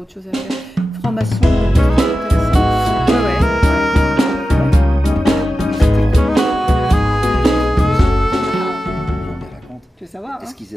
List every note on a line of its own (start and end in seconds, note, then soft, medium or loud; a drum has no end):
0.33 snare medium
0.50 snare medium
0.77 high tom medium
1.04 mid tom medium
1.21 floor tom medium
1.32 floor tom medium
1.42 1.76 E1 loud
1.42 1.64 G#3 loud
1.42 1.64 B3 medium
1.42 1.64 E4 loud
1.42 3.60 B4 medium
1.42 3.60 G#5 soft
1.42 3.60 E6 medium
1.42 kick loud
1.42 crash medium
1.75 1.94 B1 medium
1.75 1.90 G#3 medium
1.75 1.90 B3 medium
1.75 1.91 C#4 medium
1.75 1.90 D#4 medium
1.75 kick loud
1.75 closed hi-hat medium
1.75 muted conga soft
1.75 high conga medium
1.90 2.01 D#4 medium
1.97 2.19 G#3 medium
1.97 2.19 B3 medium
1.97 2.11 E4 medium
1.97 2.19 E4 medium
1.97 2.54 E4 medium
1.97 2.12 G#4 medium
1.97 2.12 B4 medium
1.97 snare loud
1.97 closed hi-hat medium
2.14 muted upright bass stroke soft
2.30 2.49 A1 medium
2.30 2.45 G#3 medium
2.30 2.46 B3 medium
2.30 2.46 D#4 medium
2.30 kick medium
2.30 closed hi-hat medium
2.30 low conga medium
2.53 2.90 G#1 medium
2.53 2.74 G#3 medium
2.53 2.74 B3 medium
2.53 2.74 D#4 medium
2.53 3.11 F#4 loud
2.53 kick medium
2.53 closed hi-hat medium
2.53 low conga medium
2.85 3.00 G#3 medium
2.85 3.00 B3 medium
2.85 3.00 E4 medium
2.85 closed hi-hat medium
2.85 muted conga soft
2.85 high conga medium
2.97 3.41 B1 medium
3.07 3.29 G#3 medium
3.07 3.29 B3 medium
3.07 3.21 E4 medium
3.07 3.29 E4 loud
3.07 3.21 G#4 medium
3.07 3.44 G#4 loud
3.07 3.21 B4 medium
3.07 snare loud
3.07 closed hi-hat medium
3.07 muted conga soft
3.07 high conga medium
3.39 3.59 D2 loud
3.39 3.55 G#3 medium
3.39 3.55 B3 medium
3.39 3.55 E4 medium
3.39 5.06 A#4 medium
3.39 kick medium
3.39 closed hi-hat medium
3.39 muted conga soft
3.39 low conga medium
3.62 3.90 D#2 medium
3.62 3.84 G3 medium
3.62 3.84 C#4 medium
3.62 3.84 D#4 medium
3.62 5.79 C#5 medium
3.62 5.80 G5 medium
3.62 5.79 D#6 medium
3.62 kick loud
3.62 closed hi-hat medium
3.93 4.14 C#2 medium
3.93 4.09 G3 medium
3.93 4.09 C#4 medium
3.93 4.10 D#4 loud
3.93 kick loud
3.93 closed hi-hat medium
3.93 muted conga soft
3.93 high conga medium
4.17 4.38 G3 medium
4.17 4.30 C#4 medium
4.17 4.38 C#4 medium
4.17 4.38 F4 medium
4.17 4.31 G4 medium
4.17 4.31 A#4 medium
4.17 snare loud
4.17 closed hi-hat medium
4.34 muted upright bass stroke soft
4.50 4.69 C2 medium
4.50 4.64 G3 medium
4.50 4.64 C#4 medium
4.50 4.64 D#4 loud
4.50 kick medium
4.50 closed hi-hat medium
4.50 muted conga soft
4.50 low conga medium
4.72 5.09 C#2 medium
4.72 4.93 G3 medium
4.72 4.93 C#4 medium
4.72 4.93 F4 medium
4.72 kick medium
4.72 closed hi-hat medium
4.72 muted conga soft
4.72 low conga medium
5.04 5.18 G3 medium
5.04 5.19 C#4 medium
5.04 5.19 D#4 medium
5.04 closed hi-hat medium
5.04 muted conga soft
5.04 high conga medium
5.16 5.25 F2 medium
5.25 5.53 F#1 medium
5.25 5.47 G3 medium
5.25 5.47 C#4 loud
5.25 5.40 C#4 medium
5.25 5.47 D#4 loud
5.25 5.40 G4 medium
5.25 5.41 A#4 loud
5.25 snare medium
5.25 closed hi-hat medium
5.25 high conga medium
5.59 5.77 G1 medium
5.59 5.73 G3 medium
5.59 5.73 C#4 medium
5.59 5.73 D#4 medium
5.59 closed hi-hat medium
5.59 muted conga soft
5.59 low conga medium
5.72 snare soft
5.80 6.09 G#1 loud
5.80 6.02 G#3 loud
5.80 6.02 B3 medium
5.80 6.02 D#4 loud
5.80 7.97 B4 medium
5.80 7.97 G#5 soft
5.80 7.97 D#6 medium
5.80 kick loud
5.80 closed hi-hat medium
5.80 muted conga soft
6.12 6.32 D#2 medium
6.12 6.27 G#3 medium
6.12 6.28 B3 medium
6.12 6.28 D#4 medium
6.12 kick loud
6.12 closed hi-hat medium
6.12 muted conga soft
6.12 high conga medium
6.17 6.30 C#4 medium
6.29 6.38 D#4 medium
6.35 6.57 G#3 medium
6.35 6.57 B3 medium
6.35 6.57 D#4 medium
6.35 6.49 D#4 medium
6.35 6.95 F#4 medium
6.35 6.50 G#4 medium
6.35 6.50 B4 loud
6.35 snare loud
6.35 closed hi-hat medium
6.35 muted conga soft
6.52 muted upright bass stroke soft
6.67 6.87 B1 medium
6.67 6.82 G#3 medium
6.67 6.82 B3 medium
6.67 6.83 F#4 medium
6.67 kick medium
6.67 closed hi-hat medium
6.67 muted conga soft
6.67 low conga medium
6.89 7.27 G#1 medium
6.89 7.11 G#3 medium
6.89 7.11 B3 medium
6.89 7.11 D#4 medium
6.89 kick medium
6.89 closed hi-hat medium
6.89 muted conga soft
6.89 low conga medium
6.94 7.47 G#4 medium
7.22 7.37 G#3 medium
7.22 7.37 B3 medium
7.22 7.37 F#4 medium
7.22 closed hi-hat medium
7.22 muted conga soft
7.22 high conga medium
7.34 7.70 B1 medium
7.43 7.66 G#3 medium
7.43 7.66 B3 medium
7.43 7.58 D#4 medium
7.43 7.66 D#4 loud
7.43 7.58 G#4 medium
7.43 7.59 B4 medium
7.43 snare loud
7.43 closed hi-hat medium
7.43 high conga medium
7.48 7.81 G#4 loud
7.76 7.96 F1 medium
7.76 7.91 G#3 medium
7.76 7.91 B3 medium
7.76 7.92 D#4 medium
7.76 9.97 A4 loud
7.76 kick medium
7.76 closed hi-hat medium
7.76 muted conga soft
7.76 low conga medium
7.98 8.26 F#1 loud
7.98 8.20 A3 medium
7.98 8.21 C#4 medium
7.98 8.21 F#4 medium
7.98 10.16 A4 medium
7.98 10.15 F#5 medium
7.98 10.16 C#6 medium
7.98 kick loud
7.98 snare soft
7.98 muted conga soft
8.30 8.50 F#1 medium
8.30 8.47 A3 loud
8.30 8.47 C#4 medium
8.30 8.47 F#4 loud
8.30 snare medium
8.30 muted conga soft
8.30 high conga medium
8.43 snare medium
8.53 8.75 A3 medium
8.53 8.67 C#4 medium
8.53 8.75 C#4 medium
8.53 8.67 F#4 medium
8.53 8.75 F#4 medium
8.53 8.68 A4 medium
8.53 high tom medium
8.70 muted upright bass stroke soft
8.86 9.05 E1 medium
8.86 9.01 A3 medium
8.86 9.01 C#4 medium
8.86 9.01 F#4 loud
8.86 8.97 E5 medium
8.86 high tom medium
8.86 muted conga soft
8.86 low conga medium
8.97 9.07 F#5 medium
8.97 mid tom medium
9.07 9.44 F#1 medium
9.07 9.30 A3 medium
9.07 9.30 C#4 medium
9.07 9.30 F#4 medium
9.07 9.39 F#5 medium
9.07 kick medium
9.07 mid tom medium
9.07 muted conga soft
9.07 low conga medium
9.41 9.55 A3 medium
9.41 9.55 C#4 medium
9.41 9.55 F#4 medium
9.41 9.52 A5 medium
9.41 mid tom medium
9.41 muted conga soft
9.41 high conga medium
9.51 9.63 A1 medium
9.51 9.62 G#5 medium
9.51 mid tom medium
9.62 9.90 E1 medium
9.62 9.84 A3 loud
9.62 9.76 C#4 medium
9.62 9.84 C#4 medium
9.62 9.77 F#4 medium
9.62 9.84 F#4 loud
9.62 9.77 A4 medium
9.62 9.93 A5 medium
9.62 mid tom loud
9.62 muted conga soft
9.62 high conga medium
9.95 10.14 F1 medium
9.95 10.10 A3 medium
9.95 10.10 C#4 medium
9.95 10.10 E4 medium
9.95 10.16 B5 medium
9.95 floor tom medium
9.95 low conga medium
10.05 floor tom medium